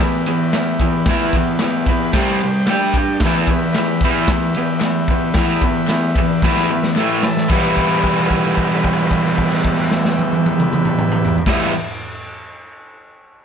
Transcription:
0.00 0.24 E3 medium
0.00 0.25 B3 medium
0.00 2.09 G4 medium
0.00 2.10 B4 medium
0.00 2.11 E5 medium
0.26 0.51 E3 medium
0.26 0.52 B3 medium
0.26 ride medium
0.53 0.78 E3 medium
0.53 0.78 B3 medium
0.53 snare loud
0.53 clap medium
0.53 ride medium
0.80 1.05 E3 medium
0.80 1.05 B3 medium
0.80 kick medium
0.80 ride medium
1.06 1.33 E3 medium
1.06 1.33 B3 medium
1.06 kick loud
1.06 snare loud
1.06 ride loud
1.10 1.34 E4 loud
1.33 1.59 E3 medium
1.33 1.59 B3 medium
1.33 kick medium
1.33 ride medium
1.59 1.86 E3 medium
1.59 1.86 B3 medium
1.59 snare loud
1.59 clap medium
1.59 ride medium
1.86 2.12 E3 medium
1.86 2.12 B3 medium
1.86 2.12 B5 medium
1.86 kick medium
1.86 ride medium
2.11 2.40 C3 medium
2.11 2.64 G4 medium
2.11 2.67 C5 medium
2.11 2.38 G5 medium
2.11 2.38 A5 medium
2.11 kick loud
2.11 snare loud
2.11 ride loud
2.15 2.40 G3 medium
2.15 2.40 C4 loud
2.40 2.66 G3 medium
2.40 2.65 G5 medium
2.40 ride medium
2.44 2.66 C3 medium
2.65 3.18 G4 medium
2.65 2.96 D5 medium
2.65 2.91 E5 medium
2.65 3.21 G5 medium
2.65 snare loud
2.65 clap medium
2.65 ride loud
2.69 2.94 G3 medium
2.69 2.94 D4 loud
2.69 2.94 G4 loud
2.94 3.20 G3 medium
2.94 3.20 D4 medium
2.94 3.21 D5 medium
2.94 kick medium
2.94 ride medium
3.19 6.91 G4 medium
3.19 6.92 B4 medium
3.19 kick loud
3.19 snare loud
3.19 ride loud
3.24 3.48 E3 medium
3.24 3.49 B3 medium
3.24 3.49 E4 medium
3.24 6.93 E5 medium
3.47 3.74 E3 medium
3.47 kick medium
3.47 ride medium
3.51 3.74 B3 medium
3.74 4.00 E3 medium
3.74 snare loud
3.74 clap medium
3.74 ride medium
3.78 4.01 B3 medium
4.01 4.28 E3 medium
4.01 4.28 B3 loud
4.01 kick medium
4.01 ride medium
4.05 4.28 E4 loud
4.28 4.54 E3 medium
4.28 4.54 B3 medium
4.28 kick loud
4.28 snare loud
4.28 ride medium
4.54 4.80 E3 medium
4.54 4.80 B3 medium
4.54 ride medium
4.80 5.07 E3 medium
4.80 5.07 B3 medium
4.80 snare loud
4.80 clap loud
4.80 ride medium
5.08 5.34 E3 medium
5.08 5.34 B3 medium
5.08 kick medium
5.08 ride medium
5.34 5.62 E3 medium
5.34 kick loud
5.34 snare loud
5.34 ride loud
5.38 5.62 B3 medium
5.38 5.62 E4 loud
5.61 5.87 E3 medium
5.61 5.87 B3 medium
5.61 kick medium
5.61 ride medium
5.87 6.14 E3 medium
5.87 6.14 B3 medium
5.87 snare loud
5.87 clap loud
5.87 ride loud
6.15 6.41 E3 medium
6.15 6.41 B3 medium
6.15 kick medium
6.15 ride medium
6.42 6.68 E3 medium
6.42 6.69 B3 loud
6.42 6.69 E4 loud
6.42 kick loud
6.42 snare medium
6.56 snare medium
6.70 6.94 E3 medium
6.70 6.94 B3 medium
6.83 snare medium
6.96 7.22 A2 medium
6.96 7.22 E3 medium
6.96 7.22 A3 medium
6.96 7.50 E4 medium
6.96 7.50 A4 medium
6.96 7.51 E5 medium
6.96 snare medium
6.96 clap loud
7.22 7.47 A2 medium
7.22 7.47 E3 medium
7.22 7.48 A5 medium
7.22 snare loud
7.37 snare medium
7.49 11.39 E2 medium
7.49 11.39 B2 loud
7.49 11.40 E3 medium
7.49 11.40 G3 loud
7.49 11.40 B3 loud
7.49 11.37 B4 medium
7.49 11.37 E5 medium
7.49 kick loud
7.49 clap medium
7.49 crash medium
7.53 11.41 E4 medium
7.53 11.37 G4 medium
7.77 kick medium
7.77 crash soft
7.91 crash medium
8.04 kick medium
8.04 crash soft
8.17 crash soft
8.30 kick medium
8.30 crash soft
8.44 crash soft
8.57 kick medium
8.57 crash soft
8.72 crash soft
8.84 kick medium
8.84 crash soft
8.98 crash medium
9.11 kick medium
9.11 crash soft
9.25 crash soft
9.38 kick medium
9.38 crash medium
9.52 crash medium
9.65 kick medium
9.65 crash medium
9.79 crash medium
9.91 snare medium
10.05 snare loud
10.19 high tom medium
10.32 high tom medium
10.46 high tom loud
10.60 mid tom loud
10.73 mid tom loud
10.85 mid tom loud
10.99 mid tom medium
11.12 mid tom loud
11.25 floor tom loud
11.38 floor tom loud
11.46 11.70 E2 loud
11.46 11.71 B2 loud
11.46 11.71 E3 medium
11.46 11.71 G3 loud
11.46 11.72 B3 loud
11.46 11.72 E4 loud
11.46 11.69 G4 medium
11.46 11.69 B4 medium
11.46 11.68 E5 loud
11.46 kick medium
11.46 snare medium
11.46 crash medium

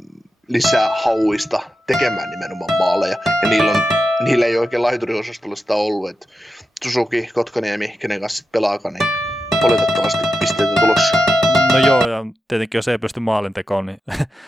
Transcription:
0.64 1.99 E5 medium
1.93 2.75 F5 medium
2.69 3.32 E5 medium
3.26 3.51 F5 medium
3.45 3.90 E5 medium
3.59 3.74 D5 medium
3.74 5.34 D5 medium
3.90 6.98 E5 medium
9.00 10.60 D5 medium
9.52 9.61 E5 medium
9.61 9.68 E5 medium
9.69 9.78 E5 medium
9.78 9.88 E5 medium
9.88 9.95 E5 medium
9.95 10.04 E5 medium
10.04 10.14 E5 medium
10.14 10.23 E5 medium
10.23 10.33 E5 medium
10.33 10.41 E5 medium
10.41 10.49 E5 medium
10.50 10.58 E5 medium
10.59 10.82 E5 medium
10.76 11.02 F5 loud
10.96 11.19 E5 medium
11.13 11.33 F5 medium
11.27 11.42 E5 medium
11.43 11.61 E5 loud
11.55 11.76 F5 loud
11.70 11.89 E5 medium
11.83 12.05 F5 medium
12.01 12.05 E5 medium

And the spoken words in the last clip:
lisää hauista tekemään nimenomaan maaleja. Ja niillä, on, niillä ei oikein laituriosastolla sitä ollut. että Suzuki, Kotkaniemi, kenen kanssa pelaakaan, niin oletettavasti pisteitä tulossa. No joo, ja tietenkin jos ei pysty maalintekoon, niin